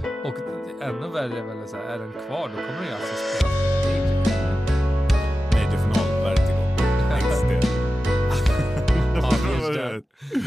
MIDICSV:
0, 0, Header, 1, 7, 480
1, 0, Start_track
1, 0, Tempo, 841515
1, 23, Time_signature, 4, 2, 24, 8
1, 5475, End_track
2, 0, Start_track
2, 0, Title_t, "Harp"
2, 0, Program_c, 0, 46
2, 0, Note_on_c, 0, 75, 75
2, 23, Note_on_c, 0, 71, 83
2, 339, Note_off_c, 0, 75, 0
2, 746, Note_off_c, 0, 71, 0
2, 748, Note_on_c, 0, 71, 67
2, 1727, Note_on_c, 0, 73, 58
2, 1917, Note_off_c, 0, 71, 0
2, 1965, Note_off_c, 0, 73, 0
2, 1967, Note_on_c, 0, 73, 99
2, 2456, Note_on_c, 0, 76, 92
2, 2931, Note_on_c, 0, 75, 82
2, 2965, Note_off_c, 0, 76, 0
2, 3058, Note_off_c, 0, 73, 0
2, 3412, Note_on_c, 0, 73, 93
2, 3895, Note_on_c, 0, 69, 97
2, 3948, Note_off_c, 0, 75, 0
2, 4130, Note_on_c, 0, 71, 82
2, 4502, Note_off_c, 0, 73, 0
2, 4611, Note_off_c, 0, 71, 0
2, 4613, Note_on_c, 0, 71, 76
2, 4847, Note_on_c, 0, 75, 100
2, 5148, Note_off_c, 0, 69, 0
2, 5475, Note_off_c, 0, 71, 0
2, 5475, Note_off_c, 0, 75, 0
2, 5475, End_track
3, 0, Start_track
3, 0, Title_t, "Felt piano"
3, 0, Program_c, 1, 0
3, 0, Control_c, 1, 64, 127
3, 16, Note_on_c, 1, 57, 70
3, 23, Note_on_c, 1, 60, 73
3, 27, Note_on_c, 1, 71, 91
3, 31, Control_c, 1, 64, 0
3, 117, Control_c, 1, 64, 127
3, 247, Note_off_c, 1, 57, 0
3, 250, Note_off_c, 1, 60, 0
3, 252, Note_off_c, 1, 71, 0
3, 261, Note_on_c, 1, 57, 56
3, 266, Note_on_c, 1, 60, 49
3, 272, Note_on_c, 1, 64, 59
3, 488, Note_off_c, 1, 57, 0
3, 491, Note_off_c, 1, 60, 0
3, 494, Note_off_c, 1, 64, 0
3, 497, Note_on_c, 1, 57, 80
3, 502, Note_on_c, 1, 60, 70
3, 508, Note_on_c, 1, 69, 80
3, 727, Note_off_c, 1, 57, 0
3, 729, Note_off_c, 1, 60, 0
3, 732, Note_off_c, 1, 69, 0
3, 739, Note_on_c, 1, 57, 55
3, 742, Note_on_c, 1, 60, 51
3, 745, Note_on_c, 1, 64, 56
3, 968, Note_off_c, 1, 57, 0
3, 969, Note_off_c, 1, 60, 0
3, 971, Note_off_c, 1, 64, 0
3, 986, Note_on_c, 1, 57, 58
3, 986, Note_on_c, 1, 64, 52
3, 988, Control_c, 1, 64, 0
3, 994, Note_on_c, 1, 71, 65
3, 1101, Control_c, 1, 64, 127
3, 1212, Note_off_c, 1, 57, 0
3, 1212, Note_off_c, 1, 64, 0
3, 1216, Note_off_c, 1, 71, 0
3, 1221, Note_on_c, 1, 57, 55
3, 1226, Note_on_c, 1, 64, 52
3, 1232, Note_on_c, 1, 73, 64
3, 1450, Note_off_c, 1, 57, 0
3, 1454, Note_off_c, 1, 64, 0
3, 1457, Note_off_c, 1, 73, 0
3, 1458, Note_on_c, 1, 57, 81
3, 1465, Note_on_c, 1, 64, 77
3, 1470, Note_on_c, 1, 71, 94
3, 1691, Note_off_c, 1, 57, 0
3, 1695, Note_off_c, 1, 64, 0
3, 1697, Note_off_c, 1, 71, 0
3, 1704, Note_on_c, 1, 57, 66
3, 1709, Note_on_c, 1, 64, 59
3, 1715, Note_on_c, 1, 71, 79
3, 1934, Note_off_c, 1, 57, 0
3, 1936, Note_off_c, 1, 64, 0
3, 1939, Note_off_c, 1, 71, 0
3, 1943, Note_on_c, 1, 57, 84
3, 1945, Note_on_c, 1, 61, 81
3, 1947, Note_on_c, 1, 49, 61
3, 1949, Note_on_c, 1, 66, 84
3, 1949, Note_on_c, 1, 73, 105
3, 1953, Control_c, 1, 64, 0
3, 2058, Control_c, 1, 64, 127
3, 2174, Note_off_c, 1, 57, 0
3, 2175, Note_off_c, 1, 61, 0
3, 2176, Note_off_c, 1, 66, 0
3, 2177, Note_off_c, 1, 73, 0
3, 2187, Note_on_c, 1, 57, 58
3, 2190, Note_on_c, 1, 61, 62
3, 2191, Note_on_c, 1, 66, 61
3, 2195, Note_on_c, 1, 68, 65
3, 2415, Note_off_c, 1, 57, 0
3, 2418, Note_off_c, 1, 61, 0
3, 2419, Note_off_c, 1, 66, 0
3, 2421, Note_off_c, 1, 68, 0
3, 2424, Note_on_c, 1, 57, 75
3, 2427, Note_on_c, 1, 61, 72
3, 2432, Note_on_c, 1, 66, 67
3, 2436, Note_on_c, 1, 71, 87
3, 2649, Note_off_c, 1, 49, 0
3, 2656, Note_off_c, 1, 57, 0
3, 2656, Note_off_c, 1, 61, 0
3, 2660, Note_off_c, 1, 66, 0
3, 2662, Note_off_c, 1, 71, 0
3, 2664, Note_on_c, 1, 61, 76
3, 2665, Note_on_c, 1, 57, 92
3, 2671, Note_on_c, 1, 66, 69
3, 2675, Note_on_c, 1, 73, 91
3, 2895, Note_off_c, 1, 57, 0
3, 2895, Note_off_c, 1, 61, 0
3, 2899, Note_off_c, 1, 66, 0
3, 2902, Note_off_c, 1, 73, 0
3, 2903, Note_on_c, 1, 57, 74
3, 2904, Note_on_c, 1, 61, 62
3, 2908, Note_on_c, 1, 66, 62
3, 2913, Note_on_c, 1, 68, 83
3, 3134, Note_off_c, 1, 57, 0
3, 3137, Note_off_c, 1, 61, 0
3, 3139, Note_off_c, 1, 66, 0
3, 3142, Note_off_c, 1, 68, 0
3, 3143, Note_on_c, 1, 57, 83
3, 3148, Note_on_c, 1, 61, 78
3, 3151, Note_on_c, 1, 66, 85
3, 3156, Note_on_c, 1, 71, 98
3, 3377, Note_off_c, 1, 57, 0
3, 3379, Note_off_c, 1, 61, 0
3, 3381, Note_off_c, 1, 66, 0
3, 3383, Note_off_c, 1, 71, 0
3, 3388, Note_on_c, 1, 57, 73
3, 3388, Note_on_c, 1, 61, 59
3, 3393, Note_on_c, 1, 66, 70
3, 3396, Note_on_c, 1, 73, 81
3, 3617, Note_off_c, 1, 57, 0
3, 3620, Note_off_c, 1, 61, 0
3, 3622, Note_off_c, 1, 66, 0
3, 3624, Note_off_c, 1, 73, 0
3, 3626, Note_on_c, 1, 57, 66
3, 3631, Note_on_c, 1, 61, 64
3, 3632, Note_on_c, 1, 66, 66
3, 3637, Note_on_c, 1, 76, 81
3, 3855, Note_off_c, 1, 57, 0
3, 3861, Note_off_c, 1, 61, 0
3, 3861, Note_off_c, 1, 66, 0
3, 3863, Note_on_c, 1, 57, 102
3, 3864, Note_off_c, 1, 76, 0
3, 3866, Note_on_c, 1, 63, 88
3, 3867, Note_on_c, 1, 47, 66
3, 3867, Note_on_c, 1, 54, 69
3, 3870, Note_on_c, 1, 66, 85
3, 3873, Note_on_c, 1, 71, 101
3, 3882, Control_c, 1, 64, 0
3, 3968, Control_c, 1, 64, 127
3, 4097, Note_off_c, 1, 57, 0
3, 4098, Note_off_c, 1, 63, 0
3, 4101, Note_off_c, 1, 66, 0
3, 4102, Note_off_c, 1, 71, 0
3, 4106, Note_on_c, 1, 57, 66
3, 4110, Note_on_c, 1, 63, 62
3, 4114, Note_on_c, 1, 66, 67
3, 4117, Note_on_c, 1, 69, 70
3, 4338, Note_off_c, 1, 57, 0
3, 4340, Note_off_c, 1, 63, 0
3, 4342, Note_off_c, 1, 66, 0
3, 4343, Note_off_c, 1, 69, 0
3, 4352, Note_on_c, 1, 57, 76
3, 4357, Note_on_c, 1, 63, 72
3, 4358, Note_on_c, 1, 66, 76
3, 4365, Note_on_c, 1, 71, 83
3, 4565, Note_off_c, 1, 54, 0
3, 4566, Note_off_c, 1, 47, 0
3, 4580, Note_off_c, 1, 57, 0
3, 4582, Note_off_c, 1, 63, 0
3, 4583, Note_off_c, 1, 66, 0
3, 4586, Note_off_c, 1, 71, 0
3, 4589, Note_on_c, 1, 57, 88
3, 4593, Note_on_c, 1, 63, 82
3, 4594, Note_on_c, 1, 66, 80
3, 4598, Note_on_c, 1, 71, 97
3, 4817, Note_off_c, 1, 57, 0
3, 4819, Note_off_c, 1, 63, 0
3, 4819, Note_off_c, 1, 66, 0
3, 4821, Note_off_c, 1, 71, 0
3, 4830, Note_on_c, 1, 57, 74
3, 4833, Note_on_c, 1, 63, 66
3, 4833, Note_on_c, 1, 66, 70
3, 4839, Note_on_c, 1, 73, 85
3, 5055, Note_off_c, 1, 57, 0
3, 5058, Note_off_c, 1, 63, 0
3, 5058, Note_off_c, 1, 66, 0
3, 5060, Note_off_c, 1, 73, 0
3, 5064, Note_on_c, 1, 57, 99
3, 5068, Note_on_c, 1, 63, 77
3, 5069, Note_on_c, 1, 66, 86
3, 5074, Note_on_c, 1, 71, 97
3, 5290, Note_off_c, 1, 57, 0
3, 5293, Note_off_c, 1, 63, 0
3, 5294, Note_off_c, 1, 66, 0
3, 5296, Note_off_c, 1, 71, 0
3, 5299, Note_on_c, 1, 57, 82
3, 5302, Note_on_c, 1, 63, 62
3, 5307, Note_on_c, 1, 66, 71
3, 5309, Note_on_c, 1, 71, 75
3, 5475, Note_off_c, 1, 57, 0
3, 5475, Note_off_c, 1, 63, 0
3, 5475, Note_off_c, 1, 66, 0
3, 5475, Note_off_c, 1, 71, 0
3, 5475, End_track
4, 0, Start_track
4, 0, Title_t, "Steel-string acoustic guitar"
4, 0, Program_c, 2, 25
4, 1939, Note_on_c, 2, 42, 80
4, 1942, Note_on_c, 2, 66, 67
4, 2184, Note_on_c, 2, 61, 62
4, 2422, Note_off_c, 2, 66, 0
4, 2424, Note_on_c, 2, 66, 73
4, 2661, Note_off_c, 2, 61, 0
4, 2668, Note_on_c, 2, 61, 57
4, 2907, Note_on_c, 2, 54, 63
4, 3146, Note_off_c, 2, 66, 0
4, 3148, Note_on_c, 2, 66, 62
4, 3388, Note_on_c, 2, 57, 61
4, 3626, Note_off_c, 2, 66, 0
4, 3629, Note_on_c, 2, 66, 76
4, 3868, Note_on_c, 2, 47, 89
4, 3870, Note_off_c, 2, 66, 0
4, 3872, Note_off_c, 2, 42, 0
4, 3872, Note_on_c, 2, 66, 64
4, 3922, Note_off_c, 2, 61, 0
4, 4110, Note_on_c, 2, 63, 62
4, 4127, Note_off_c, 2, 57, 0
4, 4346, Note_off_c, 2, 66, 0
4, 4353, Note_on_c, 2, 66, 71
4, 4585, Note_off_c, 2, 63, 0
4, 4592, Note_on_c, 2, 63, 57
4, 4827, Note_off_c, 2, 54, 0
4, 4829, Note_on_c, 2, 54, 70
4, 5063, Note_off_c, 2, 66, 0
4, 5070, Note_on_c, 2, 66, 63
4, 5305, Note_on_c, 2, 57, 64
4, 5475, Note_off_c, 2, 47, 0
4, 5475, Note_off_c, 2, 54, 0
4, 5475, Note_off_c, 2, 57, 0
4, 5475, Note_off_c, 2, 63, 0
4, 5475, Note_off_c, 2, 66, 0
4, 5475, End_track
5, 0, Start_track
5, 0, Title_t, "Fingered electric bass"
5, 0, Program_c, 3, 33
5, 1944, Note_on_c, 3, 30, 91
5, 2284, Note_off_c, 3, 30, 0
5, 2306, Note_on_c, 3, 30, 104
5, 2647, Note_off_c, 3, 30, 0
5, 2669, Note_on_c, 3, 37, 94
5, 3152, Note_on_c, 3, 30, 90
5, 3161, Note_off_c, 3, 37, 0
5, 3612, Note_off_c, 3, 30, 0
5, 3633, Note_on_c, 3, 30, 89
5, 3858, Note_off_c, 3, 30, 0
5, 3876, Note_on_c, 3, 35, 92
5, 4212, Note_off_c, 3, 35, 0
5, 4237, Note_on_c, 3, 35, 98
5, 4571, Note_off_c, 3, 35, 0
5, 4594, Note_on_c, 3, 30, 97
5, 5046, Note_off_c, 3, 30, 0
5, 5068, Note_on_c, 3, 35, 100
5, 5475, Note_off_c, 3, 35, 0
5, 5475, End_track
6, 0, Start_track
6, 0, Title_t, "Reverse cymbal"
6, 0, Program_c, 4, 119
6, 979, Note_on_c, 4, 60, 71
6, 1946, Note_off_c, 4, 60, 0
6, 5475, End_track
7, 0, Start_track
7, 0, Title_t, "Drums"
7, 1944, Note_on_c, 9, 49, 97
7, 1945, Note_on_c, 9, 36, 127
7, 2001, Note_off_c, 9, 49, 0
7, 2002, Note_off_c, 9, 36, 0
7, 2184, Note_on_c, 9, 51, 49
7, 2185, Note_on_c, 9, 54, 47
7, 2241, Note_off_c, 9, 51, 0
7, 2242, Note_off_c, 9, 54, 0
7, 2422, Note_on_c, 9, 51, 66
7, 2428, Note_on_c, 9, 54, 77
7, 2433, Note_on_c, 9, 38, 106
7, 2480, Note_off_c, 9, 51, 0
7, 2485, Note_off_c, 9, 54, 0
7, 2490, Note_off_c, 9, 38, 0
7, 2666, Note_on_c, 9, 51, 52
7, 2669, Note_on_c, 9, 54, 47
7, 2723, Note_off_c, 9, 51, 0
7, 2726, Note_off_c, 9, 54, 0
7, 2908, Note_on_c, 9, 36, 95
7, 2908, Note_on_c, 9, 51, 62
7, 2908, Note_on_c, 9, 54, 56
7, 2965, Note_off_c, 9, 36, 0
7, 2965, Note_off_c, 9, 51, 0
7, 2965, Note_off_c, 9, 54, 0
7, 3146, Note_on_c, 9, 51, 56
7, 3150, Note_on_c, 9, 36, 81
7, 3152, Note_on_c, 9, 54, 41
7, 3203, Note_off_c, 9, 51, 0
7, 3208, Note_off_c, 9, 36, 0
7, 3209, Note_off_c, 9, 54, 0
7, 3386, Note_on_c, 9, 54, 70
7, 3392, Note_on_c, 9, 51, 82
7, 3399, Note_on_c, 9, 38, 99
7, 3443, Note_off_c, 9, 54, 0
7, 3449, Note_off_c, 9, 51, 0
7, 3456, Note_off_c, 9, 38, 0
7, 3630, Note_on_c, 9, 51, 68
7, 3631, Note_on_c, 9, 36, 84
7, 3632, Note_on_c, 9, 54, 31
7, 3687, Note_off_c, 9, 51, 0
7, 3688, Note_off_c, 9, 36, 0
7, 3689, Note_off_c, 9, 54, 0
7, 3869, Note_on_c, 9, 51, 86
7, 3879, Note_on_c, 9, 54, 30
7, 3926, Note_off_c, 9, 51, 0
7, 3936, Note_off_c, 9, 54, 0
7, 4109, Note_on_c, 9, 51, 56
7, 4109, Note_on_c, 9, 54, 47
7, 4166, Note_off_c, 9, 51, 0
7, 4166, Note_off_c, 9, 54, 0
7, 4345, Note_on_c, 9, 51, 71
7, 4355, Note_on_c, 9, 38, 101
7, 4356, Note_on_c, 9, 54, 85
7, 4402, Note_off_c, 9, 51, 0
7, 4412, Note_off_c, 9, 38, 0
7, 4413, Note_off_c, 9, 54, 0
7, 4589, Note_on_c, 9, 51, 56
7, 4596, Note_on_c, 9, 54, 53
7, 4646, Note_off_c, 9, 51, 0
7, 4653, Note_off_c, 9, 54, 0
7, 4827, Note_on_c, 9, 36, 93
7, 4830, Note_on_c, 9, 51, 59
7, 4837, Note_on_c, 9, 54, 58
7, 4885, Note_off_c, 9, 36, 0
7, 4887, Note_off_c, 9, 51, 0
7, 4894, Note_off_c, 9, 54, 0
7, 5064, Note_on_c, 9, 51, 54
7, 5068, Note_on_c, 9, 36, 86
7, 5075, Note_on_c, 9, 54, 37
7, 5121, Note_off_c, 9, 51, 0
7, 5125, Note_off_c, 9, 36, 0
7, 5132, Note_off_c, 9, 54, 0
7, 5307, Note_on_c, 9, 51, 74
7, 5307, Note_on_c, 9, 54, 76
7, 5315, Note_on_c, 9, 38, 105
7, 5364, Note_off_c, 9, 51, 0
7, 5364, Note_off_c, 9, 54, 0
7, 5372, Note_off_c, 9, 38, 0
7, 5475, End_track
0, 0, End_of_file